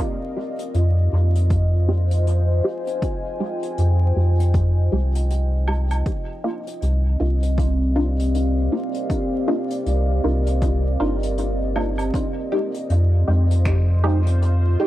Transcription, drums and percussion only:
0.59 closed hi-hat medium
0.74 closed hi-hat medium
1.35 closed hi-hat medium
1.50 kick medium
1.50 closed hi-hat medium
2.11 closed hi-hat medium
2.27 closed hi-hat medium
2.87 closed hi-hat medium
3.02 kick loud
3.02 closed hi-hat soft
3.63 closed hi-hat medium
3.78 closed hi-hat medium
4.40 closed hi-hat medium
4.54 kick loud
4.54 closed hi-hat medium
5.15 closed hi-hat medium
5.30 closed hi-hat medium
5.68 low woodblock medium
5.91 closed hi-hat medium
5.91 low woodblock medium
6.06 kick loud
6.06 closed hi-hat medium
6.67 closed hi-hat medium
6.82 closed hi-hat medium
7.43 closed hi-hat medium
7.58 kick loud
7.58 closed hi-hat medium
8.19 closed hi-hat medium
8.35 closed hi-hat medium
8.94 closed hi-hat medium
9.10 kick loud
9.10 closed hi-hat soft
9.70 closed hi-hat medium
9.86 closed hi-hat medium
10.47 closed hi-hat medium
10.62 kick loud
10.62 closed hi-hat medium
11.23 closed hi-hat medium
11.38 closed hi-hat medium
11.76 low woodblock medium
11.98 closed hi-hat medium
11.98 low woodblock medium
12.14 kick loud
12.14 closed hi-hat medium
12.74 closed hi-hat medium
12.90 closed hi-hat medium
13.51 closed hi-hat medium
13.65 finger snap medium
13.65 kick loud
13.65 closed hi-hat soft
14.26 closed hi-hat medium
14.42 closed hi-hat medium

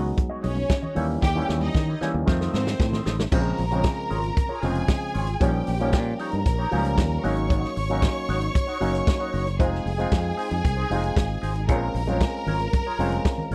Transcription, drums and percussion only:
0.17 kick loud
0.17 closed hi-hat medium
0.17 muted conga soft
0.17 high conga medium
0.44 open hi-hat medium
0.44 muted conga soft
0.44 high conga medium
0.57 high conga medium
0.69 kick loud
0.69 snare loud
0.69 closed hi-hat medium
0.83 low conga medium
0.96 open hi-hat medium
0.96 muted conga soft
1.22 kick loud
1.22 snare medium
1.49 snare medium
1.49 muted conga soft
1.61 high conga medium
1.75 kick loud
1.75 snare medium
2.01 snare medium
2.01 low conga medium
2.27 kick loud
2.27 snare medium
2.27 muted conga soft
2.27 high conga medium
2.41 snare medium
2.54 snare medium
2.54 high conga medium
2.67 snare medium
2.67 high conga medium
2.80 kick loud
2.80 snare loud
2.80 muted conga soft
2.92 snare medium
2.92 low conga medium
3.06 snare loud
3.06 muted conga soft
3.19 snare loud
3.32 kick loud
3.32 crash loud
3.58 open hi-hat medium
3.71 closed hi-hat soft
3.83 kick loud
3.83 snare loud
3.83 closed hi-hat medium
4.10 open hi-hat medium
4.23 closed hi-hat medium
4.37 kick loud
4.37 closed hi-hat medium
4.63 open hi-hat medium
4.75 closed hi-hat medium
4.88 kick loud
4.88 snare loud
4.88 closed hi-hat medium
5.14 open hi-hat medium
5.27 closed hi-hat medium
5.41 kick loud
5.41 closed hi-hat medium
5.67 open hi-hat medium
5.80 closed hi-hat soft
5.92 kick loud
5.92 snare loud
5.92 closed hi-hat medium
6.19 open hi-hat medium
6.32 closed hi-hat medium
6.46 kick loud
6.46 closed hi-hat medium
6.72 open hi-hat medium
6.85 closed hi-hat medium
6.98 kick loud
6.98 snare loud
6.98 closed hi-hat medium
7.24 open hi-hat medium
7.37 closed hi-hat medium
7.50 kick loud
7.50 closed hi-hat medium
7.64 snare soft
7.77 open hi-hat medium
7.90 closed hi-hat soft
8.02 kick loud
8.02 snare loud
8.02 closed hi-hat medium
8.29 open hi-hat medium
8.42 closed hi-hat medium
8.55 kick loud
8.55 closed hi-hat medium
8.82 open hi-hat medium
8.95 closed hi-hat medium
9.07 kick loud
9.07 snare loud
9.07 closed hi-hat medium
9.34 open hi-hat medium
9.47 closed hi-hat medium
9.60 kick loud
9.60 closed hi-hat medium
9.74 snare soft
9.87 open hi-hat medium
10.00 closed hi-hat soft
10.12 kick loud
10.12 snare loud
10.12 closed hi-hat medium
10.38 open hi-hat medium
10.51 closed hi-hat medium
10.65 kick loud
10.65 closed hi-hat medium
10.91 open hi-hat medium
11.04 closed hi-hat medium
11.16 kick loud
11.16 snare loud
11.16 closed hi-hat medium
11.43 open hi-hat medium
11.55 closed hi-hat medium
11.68 kick loud
11.68 closed hi-hat medium
11.68 muted conga soft
11.95 open hi-hat medium
11.95 muted conga soft
12.08 closed hi-hat soft
12.08 high conga loud
12.20 kick loud
12.20 snare loud
12.20 closed hi-hat medium
12.47 open hi-hat medium
12.47 muted conga soft
12.47 high conga medium
12.47 low conga medium
12.60 closed hi-hat medium
12.73 kick loud
12.73 closed hi-hat medium
12.73 high conga medium
12.99 open hi-hat medium
12.99 muted conga soft
12.99 high conga medium
13.12 closed hi-hat medium
13.12 high conga medium
13.25 kick loud
13.25 snare loud
13.25 closed hi-hat medium
13.25 muted conga soft
13.38 low conga medium
13.51 open hi-hat medium
13.51 muted conga soft

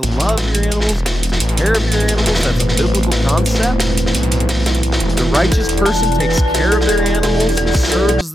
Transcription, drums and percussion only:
0.03 closed hi-hat medium
0.11 closed hi-hat soft
0.20 closed hi-hat medium
0.29 closed hi-hat soft
0.38 snare loud
0.38 closed hi-hat medium
0.46 snare soft
0.54 closed hi-hat medium
0.63 closed hi-hat soft
0.71 closed hi-hat medium
0.80 snare medium
0.89 closed hi-hat medium
1.06 snare loud
1.06 closed hi-hat medium
1.15 closed hi-hat soft
1.23 closed hi-hat medium
1.32 snare soft
1.40 closed hi-hat medium
1.49 closed hi-hat soft
1.57 closed hi-hat medium
1.66 closed hi-hat soft
1.74 snare loud
1.74 closed hi-hat medium
1.74 open hi-hat medium
1.92 snare soft
1.92 closed hi-hat medium
2.00 closed hi-hat soft
2.08 closed hi-hat medium
2.17 snare soft
2.26 snare loud
2.26 closed hi-hat medium
2.35 snare medium
2.35 closed hi-hat medium
2.38 snare medium
2.38 closed hi-hat medium
2.43 snare loud
2.43 closed hi-hat medium
2.60 closed hi-hat medium
2.69 snare soft
2.77 closed hi-hat medium
2.86 closed hi-hat soft
2.95 closed hi-hat medium
3.03 closed hi-hat soft
3.12 snare loud
3.12 closed hi-hat medium
3.21 snare soft
3.29 closed hi-hat medium
3.37 closed hi-hat soft
3.46 closed hi-hat medium
3.55 snare medium
3.63 closed hi-hat medium
3.80 snare loud
3.80 closed hi-hat medium
3.90 closed hi-hat soft
3.97 closed hi-hat medium
4.06 snare soft
4.15 closed hi-hat medium
4.23 closed hi-hat soft
4.31 closed hi-hat medium
4.40 closed hi-hat soft
4.49 snare loud
4.49 closed hi-hat medium
4.49 open hi-hat medium
4.66 snare loud
4.66 closed hi-hat medium
4.75 closed hi-hat soft
4.83 closed hi-hat medium
4.92 snare medium
4.92 closed hi-hat medium
5.00 closed hi-hat medium
5.09 closed hi-hat medium
5.17 snare loud
5.17 closed hi-hat medium
5.34 snare loud
5.34 closed hi-hat medium
5.43 snare soft
5.52 kick loud
5.52 closed hi-hat medium
5.60 closed hi-hat soft
5.69 closed hi-hat medium
5.77 closed hi-hat soft
5.86 snare loud
5.86 closed hi-hat medium
5.95 snare soft
6.03 closed hi-hat medium
6.12 closed hi-hat soft
6.20 closed hi-hat medium
6.29 snare soft
6.37 kick loud
6.37 closed hi-hat medium
6.54 snare loud
6.54 closed hi-hat medium
6.63 closed hi-hat soft
6.72 closed hi-hat medium
6.81 snare soft
6.89 closed hi-hat medium
6.98 closed hi-hat soft
7.06 closed hi-hat medium
7.15 closed hi-hat soft
7.23 snare loud
7.23 closed hi-hat medium
7.23 open hi-hat medium
7.40 snare soft
7.40 closed hi-hat medium
7.49 closed hi-hat soft
7.57 closed hi-hat medium
7.66 snare soft
7.74 kick loud
7.74 snare medium
7.74 closed hi-hat medium
7.83 snare medium
7.83 closed hi-hat medium
7.88 snare medium
7.88 closed hi-hat medium
7.91 snare loud
7.91 closed hi-hat medium
8.08 closed hi-hat medium
8.18 snare soft

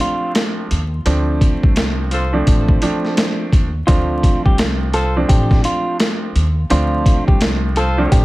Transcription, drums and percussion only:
0.35 snare loud
0.35 closed hi-hat medium
0.71 closed hi-hat medium
1.06 closed hi-hat medium
1.41 kick medium
1.41 closed hi-hat medium
1.63 kick medium
1.76 snare loud
1.76 closed hi-hat medium
2.11 closed hi-hat medium
2.47 kick medium
2.47 closed hi-hat medium
2.69 kick medium
2.82 closed hi-hat medium
3.05 snare soft
3.17 snare loud
3.17 closed hi-hat loud
3.52 kick medium
3.52 closed hi-hat medium
3.88 kick loud
3.88 closed hi-hat loud
4.23 kick medium
4.23 closed hi-hat medium
4.46 kick medium
4.58 snare loud
4.58 closed hi-hat medium
4.93 closed hi-hat medium
5.29 kick loud
5.29 closed hi-hat loud
5.51 kick medium
5.51 snare soft
5.64 closed hi-hat medium
6.00 snare loud
6.00 closed hi-hat medium
6.36 closed hi-hat medium
6.70 closed hi-hat loud
7.06 kick medium
7.06 closed hi-hat medium
7.28 kick medium
7.41 snare loud
7.41 closed hi-hat medium
7.76 closed hi-hat medium
8.12 kick loud
8.12 closed hi-hat medium

